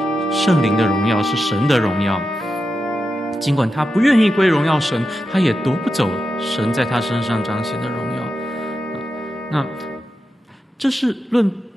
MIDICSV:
0, 0, Header, 1, 6, 480
1, 0, Start_track
1, 0, Key_signature, -3, "major"
1, 0, Tempo, 1221996
1, 438, Tempo, 1282051
1, 918, Tempo, 1366743
1, 1398, Tempo, 1500000
1, 1878, Tempo, 1449275
1, 1879, Time_signature, 4, 2, 24, 8
1, 2358, Tempo, 1415094
1, 3902, End_track
2, 0, Start_track
2, 0, Title_t, "Flute"
2, 0, Program_c, 0, 73
2, 0, Note_on_c, 0, 79, 73
2, 552, Note_off_c, 0, 79, 0
2, 668, Note_on_c, 0, 75, 48
2, 918, Note_on_c, 0, 77, 58
2, 923, Note_off_c, 0, 75, 0
2, 1269, Note_off_c, 0, 77, 0
2, 1403, Note_on_c, 0, 74, 41
2, 1868, Note_off_c, 0, 74, 0
2, 1878, Note_on_c, 0, 75, 52
2, 3460, Note_off_c, 0, 75, 0
2, 3902, End_track
3, 0, Start_track
3, 0, Title_t, "Oboe"
3, 0, Program_c, 1, 68
3, 0, Note_on_c, 1, 67, 74
3, 674, Note_on_c, 1, 63, 69
3, 680, Note_off_c, 1, 67, 0
3, 920, Note_on_c, 1, 65, 57
3, 926, Note_off_c, 1, 63, 0
3, 1270, Note_off_c, 1, 65, 0
3, 1396, Note_on_c, 1, 62, 54
3, 1865, Note_off_c, 1, 62, 0
3, 1877, Note_on_c, 1, 63, 54
3, 3459, Note_off_c, 1, 63, 0
3, 3902, End_track
4, 0, Start_track
4, 0, Title_t, "Clarinet"
4, 0, Program_c, 2, 71
4, 0, Note_on_c, 2, 63, 74
4, 787, Note_off_c, 2, 63, 0
4, 916, Note_on_c, 2, 62, 51
4, 1401, Note_on_c, 2, 65, 42
4, 1406, Note_off_c, 2, 62, 0
4, 1639, Note_off_c, 2, 65, 0
4, 1879, Note_on_c, 2, 58, 52
4, 3461, Note_off_c, 2, 58, 0
4, 3902, End_track
5, 0, Start_track
5, 0, Title_t, "French horn"
5, 0, Program_c, 3, 60
5, 0, Note_on_c, 3, 51, 47
5, 74, Note_on_c, 3, 55, 42
5, 80, Note_off_c, 3, 51, 0
5, 190, Note_on_c, 3, 58, 51
5, 196, Note_off_c, 3, 55, 0
5, 308, Note_on_c, 3, 63, 42
5, 314, Note_off_c, 3, 58, 0
5, 440, Note_on_c, 3, 58, 41
5, 446, Note_off_c, 3, 63, 0
5, 561, Note_on_c, 3, 55, 36
5, 567, Note_off_c, 3, 58, 0
5, 676, Note_on_c, 3, 51, 38
5, 682, Note_off_c, 3, 55, 0
5, 794, Note_on_c, 3, 55, 35
5, 800, Note_off_c, 3, 51, 0
5, 917, Note_off_c, 3, 55, 0
5, 920, Note_on_c, 3, 53, 44
5, 1041, Note_on_c, 3, 56, 38
5, 1046, Note_off_c, 3, 53, 0
5, 1164, Note_on_c, 3, 58, 35
5, 1169, Note_off_c, 3, 56, 0
5, 1274, Note_on_c, 3, 62, 37
5, 1280, Note_off_c, 3, 58, 0
5, 1399, Note_on_c, 3, 58, 35
5, 1404, Note_off_c, 3, 62, 0
5, 1520, Note_on_c, 3, 56, 35
5, 1525, Note_off_c, 3, 58, 0
5, 1637, Note_on_c, 3, 53, 38
5, 1642, Note_off_c, 3, 56, 0
5, 1763, Note_on_c, 3, 56, 37
5, 1768, Note_off_c, 3, 53, 0
5, 1877, Note_off_c, 3, 56, 0
5, 1879, Note_on_c, 3, 55, 38
5, 3461, Note_off_c, 3, 55, 0
5, 3902, End_track
6, 0, Start_track
6, 0, Title_t, "Bassoon"
6, 0, Program_c, 4, 70
6, 0, Note_on_c, 4, 46, 55
6, 356, Note_off_c, 4, 46, 0
6, 922, Note_on_c, 4, 46, 50
6, 1318, Note_off_c, 4, 46, 0
6, 1879, Note_on_c, 4, 39, 46
6, 3461, Note_off_c, 4, 39, 0
6, 3902, End_track
0, 0, End_of_file